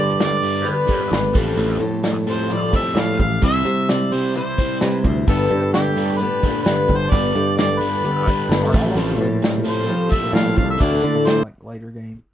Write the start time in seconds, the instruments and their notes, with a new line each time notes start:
Already playing: overdriven electric guitar G2 D3, picked electric bass G2, twelve-string acoustic guitar G4 A4
0.00 twelve-string acoustic guitar D4, harmonica D5
0.20 overdriven electric guitar G2 D3, snare, closed hi-hat
0.24 harmonica D5
0.42 overdriven electric guitar G2 D3 G3, closed hi-hat
0.64 overdriven electric guitar G2 D3, twelve-string acoustic guitar G3 B3 D4 G4 A4, harmonica B4, closed hi-hat
0.87 overdriven electric guitar G2 D3 G3, twelve-string acoustic guitar G4 A4, kick, closed hi-hat
0.91 twelve-string acoustic guitar D4
1.11 picked electric bass G#1, overdriven electric guitar G2 D3, twelve-string acoustic guitar B3 D4 G4 A4, snare, closed hi-hat
1.34 picked electric bass A1, overdriven electric guitar A2 F3 C4, twelve-string acoustic guitar F3 G3 C4 G4 A4, kick, closed hi-hat
1.38 twelve-string acoustic guitar A2
1.57 picked electric bass A1, overdriven electric guitar A2 F3 C4, closed hi-hat
1.79 picked electric bass A2, overdriven electric guitar A2 F3, twelve-string acoustic guitar G3 C4 G4 A4, closed hi-hat
2.03 overdriven electric guitar A2 F3, snare, closed hi-hat
2.27 overdriven electric guitar A2 F3 C4, twelve-string acoustic guitar G3 C4 G4 A4, harmonica C5, closed hi-hat
2.49 twelve-string acoustic guitar A2 F3 G3 C4 G4 A4, overdriven electric guitar A2 F3, closed hi-hat
2.54 harmonica D5
2.72 overdriven electric guitar A2 F3 C4, twelve-string acoustic guitar G3 C4 G4 A4, kick, closed hi-hat
2.76 harmonica E5
2.95 picked electric bass A2, overdriven electric guitar A2 F3, twelve-string acoustic guitar G3 C4 G4 A4, snare, closed hi-hat
2.99 harmonica F5
3.19 picked electric bass A1, overdriven electric guitar A2 F3, harmonica F5, kick, closed hi-hat
3.42 picked electric bass C2, twelve-string acoustic guitar C3 E3 G3 C4 E4 C5, overdriven electric guitar C3 G3 C4, harmonica E5, kick, closed hi-hat
3.65 picked electric bass C3, overdriven electric guitar C3 G3, twelve-string acoustic guitar G3 C4 E4 C5, closed hi-hat
3.89 overdriven electric guitar C3 G3, harmonica D5, snare, closed hi-hat
4.12 overdriven electric guitar C3 G3 C4, harmonica C5, closed hi-hat
4.34 twelve-string acoustic guitar C3 E3 G3 C4 E4 C5, overdriven electric guitar C3 G3, harmonica C5, closed hi-hat
4.58 overdriven electric guitar C3 G3 C4, twelve-string acoustic guitar C4 E4 C5, kick, closed hi-hat
4.62 twelve-string acoustic guitar G3
4.81 overdriven electric guitar C3 G3, picked electric bass C3, twelve-string acoustic guitar G3 C4 E4, harmonica B4, snare, closed hi-hat
4.85 twelve-string acoustic guitar C5
5.04 picked electric bass D2, overdriven electric guitar C3 G3, twelve-string acoustic guitar C4 E4 C5, kick, closed hi-hat
5.08 twelve-string acoustic guitar G3
5.27 picked electric bass G1, overdriven electric guitar G2 D3 G3, twelve-string acoustic guitar G3 B3 D4 G4 A4, tonewheel organ B3 D4 G4 A4, harmonica A4, kick, closed hi-hat
5.51 picked electric bass G2, overdriven electric guitar G2 D3, twelve-string acoustic guitar D4 G4 A4, closed hi-hat
5.73 overdriven electric guitar G2 D3, harmonica G4, snare, closed hi-hat
5.96 overdriven electric guitar G2 D3 G3, twelve-string acoustic guitar G4 A4, closed hi-hat
6.01 twelve-string acoustic guitar D4
6.17 overdriven electric guitar G2 D3, twelve-string acoustic guitar G3 B3, harmonica B4, closed hi-hat
6.21 twelve-string acoustic guitar D4 G4 A4
6.42 overdriven electric guitar G2 D3 G3, twelve-string acoustic guitar G4 A4, kick, closed hi-hat
6.46 twelve-string acoustic guitar D4
6.62 harmonica B4, closed hi-hat
6.66 overdriven electric guitar G2 D3, picked electric bass G2, twelve-string acoustic guitar B3 D4 G4 A4, snare
6.88 picked electric bass G1, overdriven electric guitar G2 D3, kick, closed hi-hat
6.97 harmonica C5
7.10 picked electric bass G1, overdriven electric guitar G2 D3 G3, twelve-string acoustic guitar G3 B3 D4, harmonica D5, kick, closed hi-hat
7.14 twelve-string acoustic guitar G4 A4
7.35 overdriven electric guitar G2 D3, picked electric bass G2, twelve-string acoustic guitar D4 G4 A4, closed hi-hat
7.57 overdriven electric guitar G2 D3, harmonica D5, snare, closed hi-hat
7.79 overdriven electric guitar G2 D3 G3, twelve-string acoustic guitar G4 A4, harmonica B4, closed hi-hat
7.83 twelve-string acoustic guitar D4
8.04 overdriven electric guitar G2 D3, twelve-string acoustic guitar G3 B3 D4 G4 A4, closed hi-hat
8.26 overdriven electric guitar G2 D3 G3, twelve-string acoustic guitar D4 G4 A4, kick, closed hi-hat
8.49 picked electric bass G1, overdriven electric guitar G2 D3, twelve-string acoustic guitar B3 D4 G4 A4, snare, closed hi-hat
8.64 snare
8.71 picked electric bass A1, overdriven electric guitar A2 F3 A3, twelve-string acoustic guitar G3 C4 G4 A4, tonewheel organ C4 F4 G4 A4, kick, closed hi-hat
8.95 picked electric bass A1, overdriven electric guitar A2 F3 A3, twelve-string acoustic guitar A2 F3 G3 C4 G4 A4, closed hi-hat
9.18 picked electric bass A2, overdriven electric guitar A2 F3, twelve-string acoustic guitar G3 C4 G4 A4, closed hi-hat
9.42 overdriven electric guitar A2 F3, snare, closed hi-hat
9.65 overdriven electric guitar A2 F3 A3, closed hi-hat
9.69 harmonica C5
9.87 twelve-string acoustic guitar A2 F3 G3 C4 G4 A4, overdriven electric guitar A2 F3, closed hi-hat
10.10 overdriven electric guitar A2 F3 A3, twelve-string acoustic guitar G4 A4, harmonica E5, kick, closed hi-hat
10.14 twelve-string acoustic guitar C4
10.33 overdriven electric guitar A2 F3, picked electric bass A2, twelve-string acoustic guitar G3 C4 G4 A4, harmonica F5, snare, closed hi-hat
10.47 snare
10.56 picked electric bass C2, overdriven electric guitar A2 F3, twelve-string acoustic guitar G3 C4 G4 A4, harmonica F5, kick, closed hi-hat
10.70 harmonica E5
10.79 picked electric bass D2, overdriven electric guitar D3 A3 D4, twelve-string acoustic guitar D3 F#3 A3 D4 E4, tonewheel organ D4 E4 F#4 A4, harmonica D5, kick, closed hi-hat
10.83 twelve-string acoustic guitar A4
11.03 overdriven electric guitar D3 A3, picked electric bass D3, twelve-string acoustic guitar A3 D4 E4 A4, closed hi-hat
11.26 overdriven electric guitar D3 A3, harmonica C5, snare, closed hi-hat